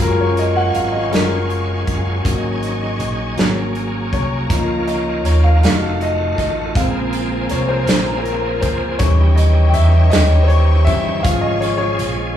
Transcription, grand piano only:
0.00 1.09 F#3 medium
0.00 1.09 G#3 soft
0.00 1.10 C#4 soft
0.00 1.10 F4 medium
0.00 0.21 A#4 medium
0.21 0.39 C#5 medium
0.39 0.56 D#5 medium
0.56 0.76 F#5 medium
0.75 0.95 F5 medium
0.92 1.13 D#5 medium
1.10 1.45 F#3 soft
1.10 1.45 G#3 soft
1.10 1.46 C#4 soft
1.10 1.46 F4 medium
1.10 2.21 A#4 medium
2.24 3.33 F#3 medium
2.24 3.34 A#3 soft
2.24 3.34 C#4 medium
3.36 4.46 F#3 soft
3.36 4.46 A#3 soft
3.36 4.47 C#4 medium
4.14 4.91 C#5 medium
4.49 5.58 F3 medium
4.49 5.59 A#3 soft
4.49 5.59 D#4 medium
4.88 5.27 D#5 medium
5.26 5.45 C#5 medium
5.44 5.63 F5 medium
5.63 6.72 F#3 soft
5.63 6.72 A3 soft
5.63 6.73 D#4 medium
5.63 6.02 F5 medium
6.03 6.37 D#5 medium
6.39 6.77 D#5 medium
6.76 7.26 C#3 medium
6.76 7.26 G#3 soft
6.76 7.26 C4 medium
6.76 6.85 F5 medium
7.51 7.70 C#5 medium
7.69 8.16 C5 medium
8.18 8.25 C5 medium
8.23 8.63 A#4 medium
8.61 9.01 C5 medium
8.99 10.85 E3 medium
8.99 10.85 G3 soft
8.99 10.86 C#4 medium
8.99 9.38 C#5 medium
9.36 9.69 D#5 medium
9.69 9.76 G5 medium
9.74 10.09 E5 medium
10.10 10.17 D#5 loud
10.43 10.50 C5 medium
10.48 10.88 C#5 medium
10.85 11.21 E3 medium
10.85 11.21 G3 soft
10.85 11.21 C#4 medium
10.85 11.25 E5 loud
11.23 11.75 F3 medium
11.23 11.75 G#3 medium
11.23 11.75 C#4 medium
11.23 11.44 F5 loud
11.41 11.62 D#5 medium
11.61 11.76 C#5 medium
11.78 12.37 C#5 medium

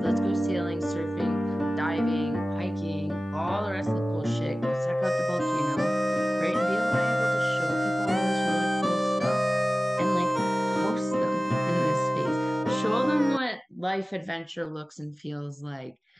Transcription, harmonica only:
5.01 5.41 D#5 medium
5.39 5.76 C5 medium
5.77 6.50 D#5 medium
6.53 8.02 F5 medium
8.07 8.79 G5 loud
8.82 9.18 D5 medium
9.20 10.01 D#5 medium
10.00 10.39 C5 medium
10.37 10.95 A#4 medium
11.12 12.29 C5 medium
12.27 12.64 A#4 medium
12.65 13.24 C5 medium
13.24 13.37 A#4 medium

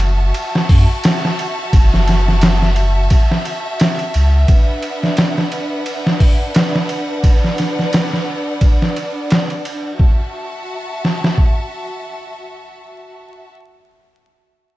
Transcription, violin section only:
0.00 4.44 F#4 medium
0.00 7.20 E5 medium
0.00 4.45 A5 medium
4.48 9.95 D4 medium
4.48 9.96 B4 medium
4.48 9.96 F#5 medium
7.24 9.97 D5 medium
9.97 13.51 F#4 medium
9.97 13.50 E5 medium
9.97 13.51 A5 medium

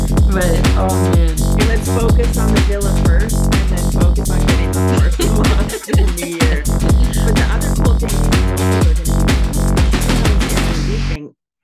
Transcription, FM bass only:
0.08 0.29 F#1 medium
0.32 0.40 A1 medium
0.41 0.64 E1 loud
0.65 0.88 F#2 loud
0.89 1.12 F#2 medium
1.37 1.60 F#1 loud
1.85 1.97 F#2 loud
2.00 2.32 F#1 medium
2.33 2.56 A1 loud
2.81 3.04 F#1 loud
3.29 3.65 F#1 medium
3.68 3.89 F#1 loud
3.92 4.13 F#1 loud
4.16 4.24 A1 medium
4.25 4.48 E1 loud
4.49 4.72 F#2 loud
4.73 4.96 F#2 loud
5.21 5.44 F#1 loud
6.65 6.77 F#1 loud
6.80 6.88 F#1 medium
7.13 7.49 F#1 loud
7.52 7.73 F#1 loud
7.76 7.97 F#1 loud
8.00 8.08 A1 medium
8.09 8.32 E1 loud
8.33 8.56 F#2 loud
8.57 8.80 F#2 loud
9.05 9.28 F#1 loud
9.53 9.76 F#1 loud
9.92 10.24 E1 loud
10.49 10.72 F#1 loud
10.73 11.15 F#1 medium

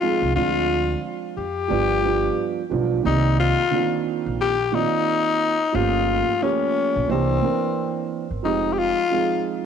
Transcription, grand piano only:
0.00 0.28 F3 medium
0.00 0.29 G#3 medium
0.00 0.29 C4 medium
0.00 0.30 D#4 medium
0.00 0.30 G#4 medium
0.34 1.40 F3 medium
0.34 1.41 G#3 medium
0.34 1.41 C4 medium
0.34 1.41 D4 medium
0.34 1.42 F4 medium
1.68 1.97 F3 medium
1.68 1.98 G3 medium
1.68 1.98 B3 medium
1.68 1.99 D4 medium
1.68 1.99 F4 medium
2.02 2.58 F3 medium
2.02 2.59 G3 medium
2.02 2.59 B3 medium
2.02 2.59 D4 medium
2.02 2.60 F4 medium
2.69 2.98 F3 medium
2.69 2.98 G3 medium
2.69 2.99 B3 medium
2.69 2.99 D4 medium
2.69 3.00 F4 medium
3.03 3.59 D#3 medium
3.03 3.60 A#3 medium
3.03 3.60 C4 medium
3.03 3.61 G4 medium
3.03 3.61 D5 medium
3.71 3.79 D3 medium
3.71 4.53 A#3 medium
3.71 4.53 C4 medium
3.71 4.53 D4 medium
3.71 4.54 F4 medium
3.77 4.56 D#3 medium
4.72 5.53 D#3 medium
4.72 5.54 A#3 medium
4.72 5.54 C4 medium
4.72 5.55 F4 medium
4.72 5.55 D5 medium
5.72 6.29 F3 medium
5.72 6.29 A3 medium
5.72 6.30 A#3 medium
5.72 6.30 C#4 medium
5.72 6.31 G4 medium
6.41 7.09 F3 medium
6.41 7.09 A3 medium
6.41 7.07 A#3 medium
6.41 7.10 C#4 medium
6.41 7.09 G4 medium
7.08 7.37 E3 medium
7.08 7.37 A#3 medium
7.08 7.38 C4 medium
7.08 7.38 D4 medium
7.08 7.38 G4 medium
7.41 8.23 E3 medium
7.41 8.23 A#3 medium
7.41 8.24 C4 medium
7.41 8.24 D4 medium
7.41 8.24 A#4 medium
8.43 8.99 F3 medium
8.43 8.99 G#3 medium
8.43 9.00 C4 medium
8.43 9.00 D#4 medium
8.43 9.00 G4 medium
9.10 9.65 F3 medium
9.10 9.65 G#3 medium
9.10 9.65 C4 medium
9.10 9.65 D#4 medium
9.10 9.65 G#4 medium

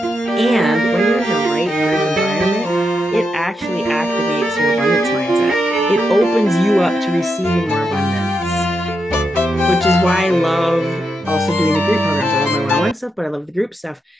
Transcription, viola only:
0.00 1.64 A#3 soft
1.68 2.17 D#3 medium
2.16 2.64 G3 medium
2.65 3.12 F3 soft
3.14 3.22 F3 soft
3.61 4.52 A#3 soft
4.56 5.05 A#3 medium
5.04 5.52 C4 soft
5.50 5.97 D4 medium
5.98 6.45 A#3 soft
6.46 7.22 C4 soft
7.44 7.94 A4 soft
7.92 8.89 F4 soft
8.88 9.36 A4 medium
9.34 9.83 G4 soft
9.81 10.28 F4 soft
10.28 11.00 A4 soft
11.25 11.70 A#4 soft
11.73 12.22 D5 medium
12.21 12.67 C5 soft
12.68 12.91 C5 medium

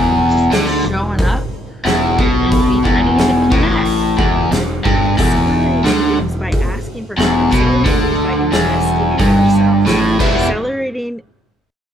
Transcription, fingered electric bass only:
0.00 0.48 E1 medium
0.51 0.83 D2 medium
0.85 1.16 E1 medium
1.85 2.16 E1 medium
2.18 2.81 B1 medium
2.85 3.48 E1 medium
3.52 4.15 A1 medium
4.18 4.50 E1 medium
4.51 4.83 E1 medium
4.85 5.16 G1 medium
5.19 5.82 E1 medium
5.84 6.16 D2 medium
6.18 6.50 E1 medium
7.18 7.50 E1 loud
7.52 7.83 B1 medium
7.86 8.49 D2 loud
8.52 9.15 E1 medium
9.19 9.83 G1 medium
9.86 10.17 A1 medium
10.20 10.51 E1 medium

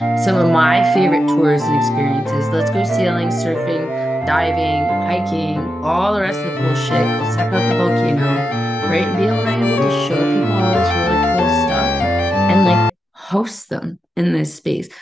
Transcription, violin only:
0.00 0.32 A#4 medium
0.34 1.58 A4 medium
1.61 2.27 G4 medium
2.26 2.88 A4 medium
2.88 3.56 G4 medium
3.54 4.22 A#4 medium
4.23 5.88 A4 medium
6.24 6.58 D5 medium
6.57 6.89 E5 loud
6.90 7.05 F5 loud
7.05 7.20 G5 medium
7.20 7.27 A5 loud
7.38 7.44 F5 loud
7.53 7.72 G5 loud
7.71 7.85 E5 loud
7.86 8.18 F5 loud
8.19 8.38 E5 loud
8.36 8.53 F5 loud
8.51 9.16 G5 loud
9.14 9.33 F5 medium
9.31 9.46 D5 loud
9.46 9.53 E5 loud
9.62 9.79 D5 loud
9.78 10.10 C#5 loud
10.11 10.42 D5 loud
10.43 10.61 E5 loud
10.59 10.74 G5 loud
10.73 10.92 F5 loud
10.90 11.08 G5 loud
11.07 11.25 A5 loud
11.23 11.40 F5 loud
11.38 11.69 A5 loud
11.70 12.02 G5 loud
12.00 12.20 F5 loud
12.19 12.32 G5 loud
12.33 12.90 A5 loud

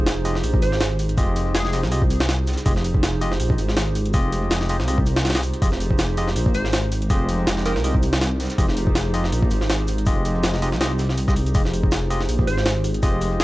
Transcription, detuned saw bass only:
0.00 0.42 F1 loud
0.44 0.60 A#1 loud
0.62 1.16 G#1 loud
1.18 1.53 F1 loud
1.55 1.85 F1 medium
1.84 2.56 C2 medium
2.66 3.39 F1 loud
3.40 3.57 A#1 loud
3.59 4.13 G#1 loud
4.14 4.50 F1 loud
4.51 4.81 F1 medium
4.80 5.52 C2 medium
5.62 6.35 F1 loud
6.36 6.53 A#1 loud
6.55 7.09 G#1 loud
7.10 7.46 F1 loud
7.47 7.77 F1 medium
7.76 8.48 C2 medium
8.58 9.31 F1 loud
9.32 9.49 A#1 loud
9.51 10.05 G#1 loud
10.07 10.42 F1 loud
10.44 10.74 F1 medium
10.73 11.36 C2 medium
11.36 11.53 C2 loud
11.55 12.27 F1 loud
12.29 12.46 A#1 loud
12.47 13.02 G#1 loud
13.03 13.39 F1 loud
13.40 13.44 F1 loud

